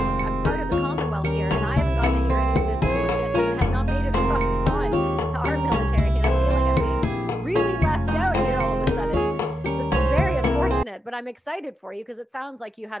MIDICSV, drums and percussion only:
0, 0, Header, 1, 2, 480
1, 0, Start_track
1, 0, Key_signature, -4, "minor"
1, 0, Tempo, 525394
1, 1859, Time_signature, 4, 2, 24, 8
1, 9897, End_track
2, 0, Start_track
2, 0, Title_t, "Drums"
2, 177, Note_on_c, 9, 63, 33
2, 178, Note_on_c, 9, 75, 61
2, 269, Note_off_c, 9, 63, 0
2, 269, Note_off_c, 9, 75, 0
2, 410, Note_on_c, 9, 60, 58
2, 413, Note_on_c, 9, 63, 99
2, 501, Note_off_c, 9, 60, 0
2, 504, Note_off_c, 9, 63, 0
2, 654, Note_on_c, 9, 63, 35
2, 745, Note_off_c, 9, 63, 0
2, 892, Note_on_c, 9, 63, 34
2, 896, Note_on_c, 9, 60, 68
2, 983, Note_off_c, 9, 63, 0
2, 988, Note_off_c, 9, 60, 0
2, 1135, Note_on_c, 9, 63, 33
2, 1140, Note_on_c, 9, 75, 63
2, 1227, Note_off_c, 9, 63, 0
2, 1231, Note_off_c, 9, 75, 0
2, 1375, Note_on_c, 9, 63, 33
2, 1377, Note_on_c, 9, 60, 62
2, 1377, Note_on_c, 9, 61, 74
2, 1467, Note_off_c, 9, 63, 0
2, 1469, Note_off_c, 9, 60, 0
2, 1469, Note_off_c, 9, 61, 0
2, 1613, Note_on_c, 9, 63, 77
2, 1705, Note_off_c, 9, 63, 0
2, 1858, Note_on_c, 9, 63, 31
2, 1859, Note_on_c, 9, 60, 69
2, 1864, Note_on_c, 9, 75, 66
2, 1949, Note_off_c, 9, 63, 0
2, 1951, Note_off_c, 9, 60, 0
2, 1955, Note_off_c, 9, 75, 0
2, 2095, Note_on_c, 9, 63, 36
2, 2101, Note_on_c, 9, 60, 34
2, 2186, Note_off_c, 9, 63, 0
2, 2193, Note_off_c, 9, 60, 0
2, 2335, Note_on_c, 9, 63, 99
2, 2340, Note_on_c, 9, 60, 54
2, 2346, Note_on_c, 9, 75, 68
2, 2426, Note_off_c, 9, 63, 0
2, 2432, Note_off_c, 9, 60, 0
2, 2437, Note_off_c, 9, 75, 0
2, 2576, Note_on_c, 9, 63, 85
2, 2668, Note_off_c, 9, 63, 0
2, 2822, Note_on_c, 9, 60, 73
2, 2823, Note_on_c, 9, 63, 35
2, 2913, Note_off_c, 9, 60, 0
2, 2914, Note_off_c, 9, 63, 0
2, 3061, Note_on_c, 9, 63, 35
2, 3063, Note_on_c, 9, 60, 31
2, 3152, Note_off_c, 9, 63, 0
2, 3154, Note_off_c, 9, 60, 0
2, 3298, Note_on_c, 9, 63, 71
2, 3302, Note_on_c, 9, 60, 66
2, 3302, Note_on_c, 9, 61, 79
2, 3306, Note_on_c, 9, 75, 67
2, 3389, Note_off_c, 9, 63, 0
2, 3394, Note_off_c, 9, 60, 0
2, 3394, Note_off_c, 9, 61, 0
2, 3398, Note_off_c, 9, 75, 0
2, 3542, Note_on_c, 9, 63, 31
2, 3544, Note_on_c, 9, 60, 34
2, 3634, Note_off_c, 9, 63, 0
2, 3635, Note_off_c, 9, 60, 0
2, 3782, Note_on_c, 9, 63, 32
2, 3785, Note_on_c, 9, 60, 75
2, 3873, Note_off_c, 9, 63, 0
2, 3876, Note_off_c, 9, 60, 0
2, 4024, Note_on_c, 9, 63, 34
2, 4029, Note_on_c, 9, 75, 66
2, 4115, Note_off_c, 9, 63, 0
2, 4121, Note_off_c, 9, 75, 0
2, 4262, Note_on_c, 9, 63, 101
2, 4263, Note_on_c, 9, 60, 55
2, 4353, Note_off_c, 9, 63, 0
2, 4355, Note_off_c, 9, 60, 0
2, 4504, Note_on_c, 9, 63, 35
2, 4596, Note_off_c, 9, 63, 0
2, 4738, Note_on_c, 9, 60, 69
2, 4745, Note_on_c, 9, 63, 34
2, 4829, Note_off_c, 9, 60, 0
2, 4836, Note_off_c, 9, 63, 0
2, 4983, Note_on_c, 9, 75, 61
2, 4985, Note_on_c, 9, 63, 35
2, 5074, Note_off_c, 9, 75, 0
2, 5076, Note_off_c, 9, 63, 0
2, 5223, Note_on_c, 9, 60, 65
2, 5223, Note_on_c, 9, 61, 80
2, 5226, Note_on_c, 9, 63, 31
2, 5315, Note_off_c, 9, 60, 0
2, 5315, Note_off_c, 9, 61, 0
2, 5318, Note_off_c, 9, 63, 0
2, 5460, Note_on_c, 9, 63, 76
2, 5551, Note_off_c, 9, 63, 0
2, 5702, Note_on_c, 9, 60, 69
2, 5702, Note_on_c, 9, 75, 66
2, 5703, Note_on_c, 9, 63, 32
2, 5793, Note_off_c, 9, 60, 0
2, 5793, Note_off_c, 9, 75, 0
2, 5794, Note_off_c, 9, 63, 0
2, 5941, Note_on_c, 9, 60, 31
2, 5943, Note_on_c, 9, 63, 34
2, 6032, Note_off_c, 9, 60, 0
2, 6035, Note_off_c, 9, 63, 0
2, 6183, Note_on_c, 9, 63, 103
2, 6184, Note_on_c, 9, 60, 56
2, 6187, Note_on_c, 9, 75, 65
2, 6274, Note_off_c, 9, 63, 0
2, 6276, Note_off_c, 9, 60, 0
2, 6278, Note_off_c, 9, 75, 0
2, 6424, Note_on_c, 9, 63, 93
2, 6515, Note_off_c, 9, 63, 0
2, 6660, Note_on_c, 9, 60, 67
2, 6663, Note_on_c, 9, 63, 35
2, 6752, Note_off_c, 9, 60, 0
2, 6755, Note_off_c, 9, 63, 0
2, 6903, Note_on_c, 9, 60, 82
2, 6905, Note_on_c, 9, 63, 35
2, 6995, Note_off_c, 9, 60, 0
2, 6996, Note_off_c, 9, 63, 0
2, 7142, Note_on_c, 9, 63, 78
2, 7147, Note_on_c, 9, 75, 64
2, 7233, Note_off_c, 9, 63, 0
2, 7238, Note_off_c, 9, 75, 0
2, 7385, Note_on_c, 9, 61, 87
2, 7385, Note_on_c, 9, 63, 33
2, 7476, Note_off_c, 9, 61, 0
2, 7476, Note_off_c, 9, 63, 0
2, 7627, Note_on_c, 9, 60, 66
2, 7628, Note_on_c, 9, 63, 30
2, 7719, Note_off_c, 9, 60, 0
2, 7719, Note_off_c, 9, 63, 0
2, 7861, Note_on_c, 9, 75, 63
2, 7867, Note_on_c, 9, 63, 34
2, 7952, Note_off_c, 9, 75, 0
2, 7958, Note_off_c, 9, 63, 0
2, 8104, Note_on_c, 9, 63, 100
2, 8109, Note_on_c, 9, 60, 54
2, 8196, Note_off_c, 9, 63, 0
2, 8200, Note_off_c, 9, 60, 0
2, 8344, Note_on_c, 9, 63, 34
2, 8436, Note_off_c, 9, 63, 0
2, 8582, Note_on_c, 9, 60, 72
2, 8584, Note_on_c, 9, 63, 33
2, 8673, Note_off_c, 9, 60, 0
2, 8676, Note_off_c, 9, 63, 0
2, 8823, Note_on_c, 9, 75, 62
2, 8827, Note_on_c, 9, 63, 34
2, 8914, Note_off_c, 9, 75, 0
2, 8918, Note_off_c, 9, 63, 0
2, 9061, Note_on_c, 9, 60, 65
2, 9061, Note_on_c, 9, 61, 77
2, 9065, Note_on_c, 9, 63, 33
2, 9153, Note_off_c, 9, 60, 0
2, 9153, Note_off_c, 9, 61, 0
2, 9156, Note_off_c, 9, 63, 0
2, 9302, Note_on_c, 9, 63, 83
2, 9394, Note_off_c, 9, 63, 0
2, 9537, Note_on_c, 9, 60, 69
2, 9542, Note_on_c, 9, 75, 67
2, 9543, Note_on_c, 9, 63, 32
2, 9629, Note_off_c, 9, 60, 0
2, 9633, Note_off_c, 9, 75, 0
2, 9635, Note_off_c, 9, 63, 0
2, 9780, Note_on_c, 9, 63, 36
2, 9783, Note_on_c, 9, 60, 31
2, 9872, Note_off_c, 9, 63, 0
2, 9874, Note_off_c, 9, 60, 0
2, 9897, End_track
0, 0, End_of_file